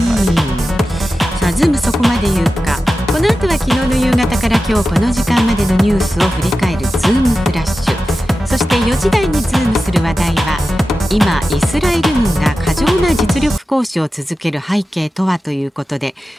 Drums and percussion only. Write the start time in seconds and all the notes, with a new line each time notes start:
0.17 open hi-hat
0.27 closed hi-hat, high bongo
0.38 kick, clap, closed hi-hat
0.48 closed hi-hat
0.58 open hi-hat
0.69 closed hi-hat
0.79 kick, closed hi-hat, high bongo
0.90 closed hi-hat
1.00 open hi-hat
1.11 closed hi-hat
1.21 kick, clap, closed hi-hat
1.31 closed hi-hat
1.42 open hi-hat, high bongo
1.52 closed hi-hat
1.63 kick, closed hi-hat
1.83 open hi-hat
1.94 closed hi-hat, high bongo
2.04 kick, clap, closed hi-hat
2.15 clap, closed hi-hat
2.25 open hi-hat
2.36 closed hi-hat
2.46 kick, closed hi-hat
2.56 closed hi-hat, high bongo
2.67 open hi-hat
2.77 closed hi-hat
2.88 kick, clap, closed hi-hat
2.98 closed hi-hat
3.08 open hi-hat, high bongo
3.19 closed hi-hat
3.29 kick, closed hi-hat
3.50 open hi-hat
3.61 closed hi-hat
3.71 kick, clap, closed hi-hat, high bongo
3.81 closed hi-hat
3.92 open hi-hat
4.02 closed hi-hat
4.13 kick, closed hi-hat
4.23 closed hi-hat, high bongo
4.33 open hi-hat
4.44 closed hi-hat
4.54 kick, clap, closed hi-hat
4.65 closed hi-hat
4.75 open hi-hat
4.86 closed hi-hat, high bongo
4.96 kick, closed hi-hat
5.17 open hi-hat
5.27 closed hi-hat
5.38 kick, clap, closed hi-hat, high bongo
5.48 clap, closed hi-hat
5.58 open hi-hat
5.69 closed hi-hat
5.79 kick, closed hi-hat
5.90 closed hi-hat
6.00 open hi-hat, high bongo
6.11 closed hi-hat
6.21 kick, clap, closed hi-hat
6.31 closed hi-hat
6.42 open hi-hat
6.52 closed hi-hat, high bongo
6.63 kick, closed hi-hat
6.83 open hi-hat
6.94 closed hi-hat, high bongo
7.04 kick, clap, closed hi-hat
7.15 closed hi-hat
7.25 open hi-hat
7.36 closed hi-hat
7.46 kick, closed hi-hat, high bongo
7.56 closed hi-hat
7.67 open hi-hat
7.77 closed hi-hat
7.88 kick, clap, closed hi-hat
7.98 closed hi-hat
8.08 open hi-hat, high bongo
8.19 closed hi-hat
8.29 kick, closed hi-hat
8.50 open hi-hat
8.61 high bongo
8.71 kick, clap, closed hi-hat
8.81 clap, closed hi-hat
8.92 open hi-hat
9.02 closed hi-hat
9.13 kick, closed hi-hat
9.23 closed hi-hat, high bongo
9.33 open hi-hat
9.44 closed hi-hat
9.54 kick, clap, closed hi-hat
9.65 closed hi-hat
9.75 open hi-hat, high bongo
9.86 closed hi-hat
9.96 kick, closed hi-hat
10.17 open hi-hat
10.27 closed hi-hat
10.38 kick, clap, closed hi-hat, high bongo
10.48 closed hi-hat
10.58 open hi-hat
10.69 closed hi-hat
10.79 kick, closed hi-hat
10.90 closed hi-hat, high bongo
11.00 open hi-hat
11.11 closed hi-hat
11.21 kick, clap, closed hi-hat
11.31 closed hi-hat
11.42 open hi-hat
11.52 closed hi-hat, high bongo
11.63 kick, closed hi-hat
11.73 closed hi-hat
11.83 open hi-hat
11.94 closed hi-hat
12.04 kick, clap, closed hi-hat, high bongo
12.15 clap, closed hi-hat
12.25 open hi-hat
12.36 closed hi-hat
12.46 kick, closed hi-hat
12.56 closed hi-hat
12.67 open hi-hat, high bongo
12.77 closed hi-hat
12.88 kick, clap, closed hi-hat, high tom
12.98 closed hi-hat, high tom
13.08 open hi-hat
13.19 closed hi-hat, mid tom, high bongo
13.29 kick, closed hi-hat, crash
13.50 open hi-hat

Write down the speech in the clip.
はい、さあ、ズームそこまで言うか。この後は昨日の夕方から今日この時間までのニュースを振り返るズームフラッシュ。そして4時台にズームする話題は、今イスラエル軍が過剰な実力行使を続ける背景とはということで